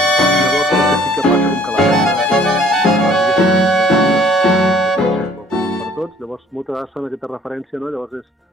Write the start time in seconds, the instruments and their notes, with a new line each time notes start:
Already playing: bandoneon D5 F#5, violin C#6
0.18 upright piano B1 B2 D3 B3 C#4 F#4, string section C#4 D4 B4
0.71 upright piano F#1 F#2 D3 B3 C#4 F#4, string section C#4 D4 B4, violin A5
1.23 upright piano C#2 C#3 F3 G#3 C#4 G#4, string section C#4 F4 G#4, violin G#5
1.77 upright piano G#1 G#2 F3 G#3 C#4 G#4, string section C#4 F4 G#4, bandoneon C#5 F5
1.91 bandoneon F#5 A5
2.05 bandoneon F5 G#5
2.17 bandoneon D5 F#5
2.30 upright piano C#2 C#3 F3 G#3 C#4 G#4, string section C#4 F4 G#4, bandoneon C#5 F5
2.44 bandoneon D5 F#5
2.58 bandoneon F5 G#5
2.71 bandoneon F#5 A5
2.84 upright piano G#1 G#2 F3 G#3 C#4 G#4, string section C#4 F4 G#4, bandoneon F5 G#5
2.98 bandoneon C#5 F5
3.10 bandoneon C#5 F#5
3.37 upright piano F#2 E3 F#3 A3 C#4 F#4, string section E4 F#4 A4, violin F#5
3.90 upright piano C#2 C#3 E3 A3 C#4 F#4, string section E4 F#4 A4, violin A5
4.44 upright piano F#2 E3 F#3 A3 C#4 F#4, string section E4 F#4 A4
4.97 upright piano C#2 C#3 F3 B3 C#4 G#4, string section C#4 F4 B4
5.51 upright piano F#2 A3 E4 F#4, string section E4 F#4 A4, violin A5